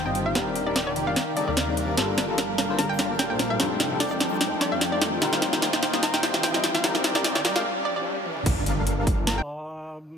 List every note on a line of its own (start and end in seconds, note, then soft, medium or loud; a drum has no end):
0.00 0.33 D#3 medium
0.00 0.34 D#3 medium
0.00 0.34 C4 medium
0.00 0.33 D#4 medium
0.00 0.32 F4 medium
0.00 1.94 G4 medium
0.00 0.33 C5 medium
0.00 0.33 F5 medium
0.00 0.33 G5 medium
0.00 riser medium
0.05 0.34 G1 medium
0.05 0.33 G3 medium
0.05 0.33 C4 medium
0.05 0.33 D#4 medium
0.05 0.33 F4 medium
0.05 0.34 D#5 medium
0.05 0.12 G5 medium
0.15 closed hi-hat medium
0.26 0.40 F5 medium
0.34 0.95 D#1 medium
0.34 0.94 D#3 medium
0.34 1.96 D#3 medium
0.34 0.63 G3 medium
0.34 1.96 A#3 medium
0.34 0.64 C4 medium
0.34 0.64 D4 medium
0.34 0.94 D#4 medium
0.34 0.64 D#4 medium
0.34 0.94 A#4 medium
0.34 0.64 A#4 loud
0.34 0.94 D5 medium
0.34 1.96 D5 medium
0.34 0.94 G5 medium
0.34 snare medium
0.34 closed hi-hat medium
0.56 closed hi-hat medium
0.66 0.77 G3 medium
0.66 0.77 C4 medium
0.66 0.77 D4 medium
0.66 0.78 D#4 medium
0.66 0.78 A#4 medium
0.66 0.72 D5 medium
0.76 0.83 D5 medium
0.76 snare medium
0.76 closed hi-hat medium
0.87 1.05 D5 medium
0.96 1.15 F1 loud
0.96 1.45 D#3 medium
0.96 1.45 D#4 medium
0.96 1.45 A#4 medium
0.96 1.45 D5 medium
0.96 1.45 G5 medium
0.96 closed hi-hat medium
1.06 1.17 G3 medium
1.06 1.18 C4 medium
1.06 1.18 D4 medium
1.06 1.18 D#4 medium
1.06 1.18 D5 loud
1.06 1.23 F5 medium
1.16 snare medium
1.16 closed hi-hat medium
1.36 1.48 G3 medium
1.36 1.49 C4 medium
1.36 1.49 D4 medium
1.36 1.49 D#4 medium
1.36 1.49 A4 loud
1.36 1.44 D5 medium
1.36 closed hi-hat medium
1.48 1.96 D#2 medium
1.48 1.95 D#3 medium
1.48 1.95 D#4 medium
1.48 1.95 A#4 medium
1.48 1.95 D5 medium
1.48 1.54 D5 medium
1.48 1.95 F5 medium
1.57 snare medium
1.57 closed hi-hat medium
1.67 1.95 G3 medium
1.67 1.95 C4 medium
1.67 1.95 D4 medium
1.67 1.95 D#4 medium
1.67 1.96 D5 medium
1.77 closed hi-hat medium
1.96 3.29 G1 medium
1.96 2.26 G3 medium
1.96 2.56 G3 medium
1.96 3.58 G3 medium
1.96 2.26 A#3 medium
1.96 3.58 A#3 medium
1.96 2.56 D4 medium
1.96 2.26 D4 medium
1.96 6.80 F4 medium
1.96 2.26 F4 medium
1.96 2.56 A4 medium
1.96 2.27 A4 loud
1.96 2.56 A#4 medium
1.96 2.56 F5 medium
1.96 3.58 A5 medium
1.96 snare medium
1.96 closed hi-hat medium
2.18 snare medium
2.18 closed hi-hat medium
2.28 2.39 G3 medium
2.28 2.39 A#3 medium
2.28 2.40 D4 medium
2.28 2.40 F4 medium
2.28 2.40 A4 medium
2.38 snare medium
2.38 closed hi-hat medium
2.58 3.57 G3 medium
2.58 3.57 D4 medium
2.58 3.57 A4 medium
2.58 3.57 A#4 medium
2.58 3.57 F5 medium
2.58 snare medium
2.58 closed hi-hat medium
2.68 2.80 G3 loud
2.68 2.80 A#3 medium
2.68 2.80 D4 medium
2.68 2.80 F4 medium
2.68 2.81 C5 loud
2.79 2.87 A#5 medium
2.79 snare medium
2.79 closed hi-hat medium
2.89 3.06 G5 loud
2.98 3.11 G3 medium
2.98 3.11 A#3 medium
2.98 3.11 D4 medium
2.98 3.11 F4 medium
2.98 3.12 G4 loud
2.98 snare medium
2.98 closed hi-hat medium
3.19 3.26 G5 medium
3.19 snare medium
3.19 closed hi-hat medium
3.29 3.58 A#1 medium
3.29 3.57 G3 medium
3.29 3.57 A#3 medium
3.29 3.57 D4 medium
3.29 3.58 F4 medium
3.29 3.58 C5 medium
3.29 3.36 G5 medium
3.39 snare medium
3.39 closed hi-hat medium
3.50 3.64 F5 loud
3.59 4.19 F1 loud
3.59 5.20 D#3 medium
3.59 4.18 F3 medium
3.59 3.88 G3 loud
3.59 5.20 A3 medium
3.59 4.18 C4 medium
3.59 3.88 D4 medium
3.59 4.18 D4 medium
3.59 4.18 D#4 medium
3.59 3.88 D#4 medium
3.59 3.88 F4 medium
3.59 4.18 A4 medium
3.59 3.89 A4 loud
3.59 4.18 G5 medium
3.59 snare medium
3.59 closed hi-hat medium
3.80 snare medium
3.80 closed hi-hat medium
3.90 4.01 G3 medium
3.90 4.02 D4 medium
3.90 4.02 D#4 medium
3.90 4.02 F4 medium
3.90 4.02 A4 medium
4.00 4.07 D5 medium
4.00 snare medium
4.00 closed hi-hat medium
4.11 4.17 D5 medium
4.20 4.39 G1 loud
4.20 5.20 F3 medium
4.20 5.20 C4 medium
4.20 5.20 D4 medium
4.20 5.20 D#4 medium
4.20 5.20 A4 medium
4.20 5.20 G5 loud
4.20 snare medium
4.20 closed hi-hat medium
4.30 4.42 G3 loud
4.30 4.42 D4 medium
4.30 4.42 D#4 medium
4.30 4.43 F4 medium
4.30 4.43 D5 loud
4.41 snare medium
4.41 closed hi-hat medium
4.60 4.73 G3 loud
4.60 4.73 D4 medium
4.60 4.73 D#4 medium
4.60 4.73 F4 medium
4.60 4.74 G4 loud
4.60 4.70 D5 medium
4.60 snare medium
4.60 closed hi-hat medium
4.72 5.21 F2 medium
4.72 4.90 F5 medium
4.81 snare medium
4.81 closed hi-hat medium
4.91 5.19 G3 medium
4.91 5.19 D4 medium
4.91 5.20 D#4 medium
4.91 5.20 F4 medium
4.91 5.26 D5 medium
4.91 5.20 D5 medium
5.01 snare medium
5.01 closed hi-hat medium
5.21 6.53 D#1 loud
5.21 5.80 D#3 medium
5.21 7.63 D#3 medium
5.21 5.50 G3 loud
5.21 5.50 C4 medium
5.21 6.82 C4 medium
5.21 5.80 D#4 medium
5.21 5.50 D#4 medium
5.21 5.51 F4 medium
5.21 7.63 G4 medium
5.21 5.51 A#4 loud
5.21 5.80 C5 medium
5.21 5.80 F5 medium
5.21 5.80 G5 medium
5.21 snare medium
5.21 closed hi-hat medium
5.33 snare medium
5.42 snare medium
5.42 closed hi-hat medium
5.52 5.63 G3 medium
5.52 5.64 C4 medium
5.52 5.64 D#4 medium
5.52 5.64 F4 medium
5.52 5.64 A#4 medium
5.52 snare medium
5.62 snare loud
5.62 closed hi-hat medium
5.73 snare medium
5.83 6.82 D#3 medium
5.83 6.82 D#4 medium
5.83 6.82 C5 medium
5.83 6.82 F5 medium
5.83 6.82 G5 medium
5.83 snare medium
5.83 closed hi-hat medium
5.92 6.04 G3 loud
5.92 6.04 C4 medium
5.92 6.04 D#4 medium
5.92 6.05 F4 medium
5.92 6.05 D#5 loud
5.92 snare medium
6.03 6.12 A#5 medium
6.03 snare loud
6.03 closed hi-hat medium
6.14 6.30 G5 loud
6.14 snare medium
6.22 6.35 G3 loud
6.22 6.35 C4 medium
6.22 6.35 D#4 medium
6.22 6.36 F4 medium
6.22 6.36 G4 loud
6.22 snare loud
6.22 closed hi-hat medium
6.34 snare medium
6.43 6.50 G5 medium
6.43 snare loud
6.43 closed hi-hat medium
6.53 6.83 G1 medium
6.53 6.81 G3 medium
6.53 6.81 C4 medium
6.53 6.82 D#4 medium
6.53 6.82 F4 medium
6.53 6.82 D#5 medium
6.53 6.60 G5 medium
6.53 snare medium
6.64 snare loud
6.64 closed hi-hat medium
6.74 6.88 F5 medium
6.74 snare medium
6.83 7.44 D#1 loud
6.83 7.42 D#3 medium
6.83 7.12 G3 loud
6.83 7.64 A#3 medium
6.83 7.12 C4 medium
6.83 7.13 D4 medium
6.83 7.42 D#4 medium
6.83 7.13 D#4 medium
6.83 7.42 A#4 medium
6.83 7.13 A#4 loud
6.83 7.42 D5 medium
6.83 7.64 D5 medium
6.83 7.42 G5 medium
6.83 snare loud
6.83 closed hi-hat medium
6.95 snare medium
7.04 snare loud
7.04 closed hi-hat medium
7.14 7.26 G3 medium
7.14 7.26 C4 medium
7.14 7.26 D4 medium
7.14 7.26 D#4 medium
7.14 7.27 A#4 medium
7.14 7.21 D5 medium
7.14 snare medium
7.24 7.31 D5 medium
7.24 snare loud
7.24 closed hi-hat medium
7.35 7.53 D5 medium
7.35 snare medium
7.45 7.64 F1 loud
7.45 7.65 D#3 medium
7.45 7.65 D#4 medium
7.45 7.65 A#4 medium
7.45 7.65 D5 medium
7.45 7.65 G5 medium
7.45 snare loud
7.45 closed hi-hat medium
7.55 7.64 G3 loud
7.55 7.65 C4 medium
7.55 7.65 D4 medium
7.55 7.65 D#4 medium
7.55 7.65 D5 loud
7.55 7.72 F5 medium
7.55 snare loud
7.65 swell medium
7.85 7.92 D5 medium
7.96 8.02 D5 medium
8.26 high tom medium
8.37 mid tom medium
8.46 9.42 G1 loud
8.46 9.05 G3 medium
8.46 9.05 D4 medium
8.46 9.05 A4 medium
8.46 9.05 A#4 medium
8.46 9.05 F5 medium
8.46 kick loud
8.46 closed hi-hat medium
8.46 crash loud
8.46 impact medium
8.66 closed hi-hat medium
8.87 closed hi-hat medium
9.07 9.42 G3 medium
9.07 9.42 D4 medium
9.07 9.42 A4 medium
9.07 9.42 A#4 medium
9.07 9.42 F5 medium
9.07 kick loud
9.07 closed hi-hat medium
9.27 9.36 A#5 medium
9.27 snare loud
9.27 closed hi-hat medium
9.38 9.42 G5 medium